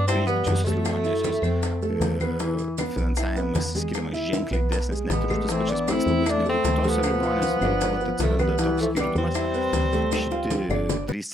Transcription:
Already playing: fm bass G2
0.07 trombone G3, tenor saxophone C4, grand piano E4 E5, high bongo, high conga, claves, maracas
0.26 trombone G3, tenor saxophone B3, grand piano B3 B4, high conga, maracas
0.47 fm bass F#2, high bongo, low bongo, high conga, maracas
0.64 trombone F#3, tenor saxophone A3, grand piano A3 A4, high conga, maracas
0.85 high bongo, high conga, claves, maracas
1.04 grand piano E4 E5, high bongo, high conga, maracas
1.24 high bongo, high conga, maracas
1.42 fm bass F2, grand piano C4 C5, high bongo, claves, maracas
1.63 high bongo, high conga, maracas
1.82 grand piano A3 A4, high bongo, high conga, maracas
2.00 fm bass E2, high bongo, low bongo, high conga, maracas
2.20 grand piano B3 B4, high conga, claves, maracas
2.39 grand piano E3 E4, high bongo, maracas
2.58 high conga, maracas
2.78 grand piano B3 B4, high bongo, high conga, claves, maracas
2.97 fm bass B1, high conga, maracas
3.16 grand piano E4 E5, high bongo, high conga, claves, maracas
3.36 grand piano B3 B4, high conga, maracas
3.55 fm bass E2, high bongo, low bongo, high conga, maracas
3.75 grand piano G#3 G#4, high conga, maracas
3.94 high bongo, claves, maracas
4.13 grand piano E4 E5, high bongo, high conga, maracas
4.33 high bongo, high conga, maracas
4.51 fm bass B1, grand piano B3 B4, high bongo, high conga, claves, maracas
4.72 high bongo, high conga, maracas
4.91 grand piano G#3 G#4, high bongo, high conga, maracas
5.10 fm bass A1, trombone G#3, tenor saxophone B3, high bongo, low bongo, high conga, maracas
5.30 grand piano A3 A4, high conga, claves, maracas
5.49 grand piano E3 E4, trombone A3, tenor saxophone C4, high bongo, maracas
5.68 trombone B3, tenor saxophone D4, high conga, maracas
5.88 grand piano A3 A4, trombone C4, tenor saxophone E4, high bongo, high conga, claves, maracas
6.07 fm bass E2, maracas
6.26 trombone A3, tenor saxophone D4, grand piano E4 E5, high bongo, high conga, claves, maracas
6.46 grand piano A3 A4, trombone A3, tenor saxophone C4, high conga, maracas
6.64 fm bass D2, high bongo, low bongo, high conga, maracas
6.84 trombone F3, grand piano A3 A4, tenor saxophone B3, high conga, maracas
7.03 high bongo, claves, maracas
7.23 grand piano F4 F5, high bongo, high conga, maracas
7.42 high bongo, high conga, maracas
7.61 fm bass G1, grand piano D4 D5, high bongo, high conga, claves, maracas
7.81 high bongo, high conga, maracas
8.01 grand piano B3 B4, high bongo, high conga, maracas
8.19 fm bass C2, trombone F3, tenor saxophone A3, high bongo, low bongo, high conga, maracas
8.39 trombone G3, grand piano B3 B4, tenor saxophone B3, high conga, claves, maracas
8.58 grand piano E3 E4, high bongo, high conga, maracas
8.77 trombone F3, tenor saxophone A3, high conga, maracas
8.97 trombone E3, tenor saxophone G3, grand piano B3 B4, high bongo, high conga, claves, maracas
9.15 fm bass E2, trombone G3, tenor saxophone C4, high conga, maracas
9.34 grand piano E4 E5, high bongo, high conga, claves, maracas
9.54 grand piano C4 B4, high conga, maracas
9.73 fm bass D2, high bongo, low bongo, high conga, maracas
9.92 grand piano A3 A4, high conga, maracas
10.12 high bongo, high conga, claves, maracas
10.31 grand piano F4 F5, high bongo, high conga, maracas
10.50 high bongo, high conga, maracas
10.69 fm bass G1, grand piano D4 D5, low bongo, claves, maracas
10.89 low bongo, high conga, maracas
11.08 grand piano B3 B4, low bongo, high conga, maracas

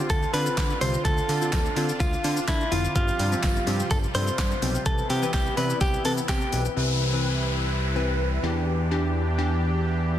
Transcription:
Already playing: synth pluck D3 C4 F4, supersaw synth D3 C4 F4
0.10 analog synth bass D2, clean electric guitar A4, kick, closed hi-hat, tambourine, shaker
0.23 shaker
0.33 synth pluck D3 C4 F4, analog synth bass D3, clean electric guitar B4, open hi-hat, shaker
0.46 shaker
0.57 analog synth bass D3, kick, snare, clap, closed hi-hat, tambourine, shaker
0.70 shaker
0.81 analog synth bass C2, synth pluck D3 C4 F4, clean electric guitar C5, open hi-hat, tambourine, shaker
0.94 shaker
1.05 analog synth bass D2, synth pluck D3 C4 F4, supersaw synth D4, clean electric guitar A4, kick, closed hi-hat, tambourine, shaker
1.18 shaker
1.29 analog synth bass D3, open hi-hat, tambourine, shaker
1.41 synth pluck D3 C4 F4, shaker
1.53 analog synth bass D2, kick, snare, clap, closed hi-hat, tambourine, shaker
1.65 shaker
1.76 synth pluck D3 C4 F4, analog synth bass D3, open hi-hat, tambourine, shaker
1.89 shaker
2.00 analog synth bass D2, clean electric guitar F4, kick, closed hi-hat, tambourine, shaker
2.13 shaker
2.24 synth pluck D3 C4 F4, analog synth bass D3, open hi-hat, tambourine, shaker
2.37 shaker
2.48 analog synth bass D3, clean electric guitar E4, kick, snare, clap, closed hi-hat, tambourine, shaker
2.61 shaker
2.72 analog synth bass F1, synth pluck D3 C4 E4, clean electric guitar F4, open hi-hat, tambourine, shaker
2.84 shaker
2.96 analog synth bass G1, supersaw synth C3 G3, synth pluck F3 C4 G4, clean electric guitar F4, kick, closed hi-hat, shaker
3.08 shaker
3.19 analog synth bass G2, open hi-hat, tambourine, shaker
3.32 synth pluck F3 C4 G4, shaker
3.43 analog synth bass G1, kick, snare, clap, closed hi-hat, tambourine, shaker
3.56 shaker
3.67 analog synth bass G2, synth pluck F3 C4 G4, open hi-hat, tambourine, shaker
3.80 shaker
3.91 analog synth bass G1, clean electric guitar A4, kick, closed hi-hat, tambourine, shaker
4.03 shaker
4.15 analog synth bass G2, synth pluck F3 C4 A4, clean electric guitar C5, open hi-hat, shaker
4.27 shaker
4.38 analog synth bass G2, kick, snare, clap, closed hi-hat, tambourine, shaker
4.51 shaker
4.62 analog synth bass B1, synth pluck F3 C4 G4, open hi-hat, tambourine, shaker
4.75 shaker
4.86 analog synth bass C2, synth pluck E3 C4 B4, supersaw synth B3 E4, clean electric guitar A4, kick, closed hi-hat, shaker
4.98 shaker
5.10 analog synth bass C3, clean electric guitar G4, open hi-hat, tambourine, shaker
5.22 synth pluck E3 C4 B4, shaker
5.34 analog synth bass C2, clean electric guitar G4, kick, snare, clap, closed hi-hat, tambourine, shaker
5.46 shaker
5.57 analog synth bass C3, synth pluck E3 C4 D5, clean electric guitar B4, open hi-hat, tambourine, shaker
5.70 shaker
5.81 analog synth bass C2, clean electric guitar G4, kick, closed hi-hat, tambourine, shaker
5.94 shaker
6.05 analog synth bass C3, synth pluck E3 C4 B4, clean electric guitar A4, open hi-hat, shaker
6.18 shaker
6.29 analog synth bass C3, clean electric guitar G4, kick, snare, clap, closed hi-hat, tambourine, shaker
6.41 shaker
6.52 analog synth bass B1, synth pluck E3 C4 B4, open hi-hat, tambourine, shaker
6.65 shaker
6.76 analog synth bass C2, supersaw synth C3 E4 B4, synth pluck E3 C4 B4, downlifter
7.13 synth pluck E3 C4 B4
7.95 synth pluck E3 C4 B4
8.43 analog synth bass E2, synth pluck E3 D4 G4, supersaw synth E3 D4 G4
8.91 synth pluck E3 D4 G4
9.38 synth pluck E3 D4 G4

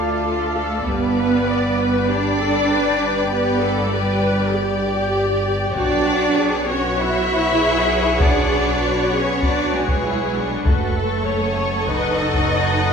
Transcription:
Already playing: double bass section D2, cello section A3, viola section F4, ambient pad A4 D5 F5, violin section A4 F5
0.26 viola section F4
0.57 viola section A4
0.85 double bass section G1, viola section G3, cello section B3, ambient pad G4 D5 G5, violin section B4 D5 G5 B5, taiko
1.17 viola section B4
1.47 viola section D5
1.78 viola section B4
2.08 cello section D4, viola section G4, violin section D5
2.40 viola section A4
2.70 viola section B4
3.31 cello section B3, viola section G4, violin section B4
3.62 viola section A4
3.92 cello section G3, violin section G4, viola section B4
4.53 viola section G4
5.75 double bass section B1, cello section D4, viola section F#4, ambient pad B4 F#5 C#6, violin section C#5 D5, taiko
6.37 viola section G#4
6.68 cello section C#4, viola section F#4, violin section C#5
6.97 cello section E4, violin section E5
7.59 viola section G#4
8.20 cello section D4, violin section D5, taiko
8.83 viola section F#4
9.12 cello section C#4, viola section G#4, violin section C#5
9.43 cello section D4, viola section F#4, violin section D5, taiko
9.74 cello section G#3, violin section G#4
9.88 taiko
10.05 viola section E4
10.36 viola section D4
10.65 double bass section F#1, cello section A3, viola section F#4, ambient pad A4 C#5 F#5, violin section A4 C#6, taiko
10.97 viola section A4
11.27 viola section C#5, violin section D#6
11.88 cello section D#4, viola section B4, violin section D#5 F#6, taiko
12.19 viola section A4
12.33 taiko
12.49 viola section B4

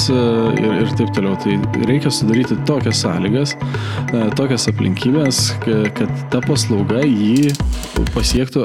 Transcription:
Already playing: ambient pad D4 B4 A5
0.10 synth arpeggio sound B3, closed hi-hat, high tom
0.23 snare
0.33 snare, closed hi-hat
0.46 synth arpeggio sound B3, high tom
0.57 synth arpeggio sound F#3, high woodblock
0.69 synth arpeggio sound B3, snare
0.80 snare, closed hi-hat, high tom
0.93 mid tom
1.04 closed hi-hat
1.17 cross-stick, high tom, high woodblock
1.27 synth arpeggio sound B3, snare
1.40 snare
1.51 closed hi-hat, high tom
1.63 synth arpeggio sound B3, mid tom
1.74 synth arpeggio sound F#3, marimba E4, cross-stick, snare, high woodblock
1.87 synth arpeggio sound B3, marimba E4, high tom
1.97 marimba D4, closed hi-hat
2.21 snare, closed hi-hat, high tom
2.34 marimba E4, high woodblock
2.44 synth arpeggio sound B3, marimba E4, cross-stick
2.57 snare, high tom
2.68 closed hi-hat
2.80 synth arpeggio sound B3, mid tom
2.91 synth arpeggio sound F#3, closed hi-hat, high tom, high woodblock
3.04 synth arpeggio sound B3, cross-stick, snare
3.15 snare, closed hi-hat
3.27 high tom
3.38 closed hi-hat
3.51 snare, high woodblock
3.61 synth arpeggio sound B3, closed hi-hat, high tom
3.74 cross-stick, snare, mid tom
3.85 closed hi-hat
3.97 synth arpeggio sound B3, snare, high tom
4.08 synth arpeggio sound F#3, snare, high woodblock
4.21 synth arpeggio sound B3
4.32 cross-stick, closed hi-hat, high tom
4.46 snare
4.55 snare, closed hi-hat
4.68 mid tom, high tom, high woodblock
4.79 synth arpeggio sound B3, closed hi-hat
5.02 cross-stick, snare, high tom
5.15 synth arpeggio sound B3, snare
5.25 synth arpeggio sound F#3, high woodblock
5.38 synth arpeggio sound B3, mid tom, high tom
5.49 snare, closed hi-hat
5.62 cross-stick, snare, closed hi-hat
5.72 snare, closed hi-hat, high tom
5.84 snare, closed hi-hat, high woodblock
5.96 synth arpeggio sound B3, snare, closed hi-hat
6.09 snare, closed hi-hat, high tom
6.19 closed hi-hat
6.32 synth arpeggio sound B3, cross-stick, snare
6.43 synth arpeggio sound F#3, high tom, high woodblock
6.55 synth arpeggio sound B3, mid tom
6.66 closed hi-hat
6.79 snare, high tom
6.89 synth arpeggio sound A3, cross-stick, snare
7.02 synth arpeggio sound B3, high woodblock
7.36 closed hi-hat
7.43 closed hi-hat
7.49 closed hi-hat
7.55 closed hi-hat
7.60 analog synth bass B1, synth arpeggio sound B3, kick, closed hi-hat
7.73 snare, closed hi-hat
7.83 snare, closed hi-hat
7.96 analog synth bass B1, synth arpeggio sound B3, cross-stick, closed hi-hat
8.06 synth arpeggio sound F#3, finger snap, kick, snare, closed hi-hat, high woodblock
8.19 synth arpeggio sound B3, snare, closed hi-hat
8.30 analog synth bass B1, snare, closed hi-hat

